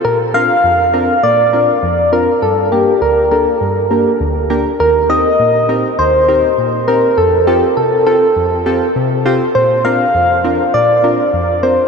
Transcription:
<<
  \new Staff \with { instrumentName = "Soft synth lead" } { \time 4/4 \key bes \major \tempo 4 = 101 bes'8 f''4. d''4. bes'8 | a'8 g'8 bes'8 bes'4. r4 | bes'8 ees''4. c''4. bes'8 | a'8 g'8 a'8 a'4. r4 |
c''8 f''4. d''4. c''8 | }
  \new Staff \with { instrumentName = "Synth keys" } { \time 4/4 \key bes \major << { r8 <c' d' f' bes'>8 r8 <c' d' f' bes'>8 r8 <c' d' f' bes'>8 r8 <c' d' f' bes'>8 | r8 <bes d' g' bes'>8 r8 <bes d' g' a'>8 r8 <bes d' g' bes'>8 r8 <bes d' g' bes'>8 | r8 <c' ees' g' bes'>8 r8 <c' ees' g' bes'>8 r8 <c' ees' g' bes'>8 r8 <c' ees' g' bes'>8 | r8 <c' f' g' a'>8 r8 <c' f' g' a'>8 r8 <c' f' g' a'>8 r8 <c' f' g' c''>8 |
r8 <c' d' f' bes'>8 r8 <c' d' f' bes'>8 r8 <c' d' f' bes'>8 r8 <c' d' f' bes'>8 | } \\ { bes,4 f,4 bes,4 f,4 | g,4 d,4 g,4 d,4 | ees,4 bes,4 ees,4 bes,4 | f,4 c4 f,4 c4 |
bes,4 f,4 bes,4 f,4 | } >> }
>>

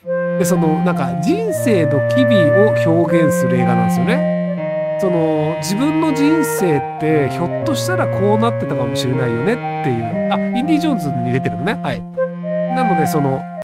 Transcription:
<<
  \new Staff \with { instrumentName = "Flute" } { \time 3/4 \key ees \lydian \tempo 4 = 119 c''4 g''8. f''4 ees''16 | d''2. | c''4 g''8. f''16 ees''8. d''16 | ees''2 r4 |
bes'4 g''8. f''4 ees''16 | des''2. | bes'4 g''8. f''16 ees''8. g''16 | f''2~ f''8 r8 |
c''8 ees''8 g''8. f''4 ees''16 | }
  \new Staff \with { instrumentName = "Cello" } { \clef bass \time 3/4 \key ees \lydian f2. | bes,2. | f2. | ees2.~ |
ees2 c4 | bes,2 des4 | ees2 g4 | f2~ f8 r8 |
f2. | }
>>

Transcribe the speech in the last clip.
で、そのなんか人生の機微を表現する映画なんですよね。その自分の人生ってひょっとしたらこうなってたかもしれないよねっていう。あ、インディ・ジョーンズに出てるのね。はい。なので、その、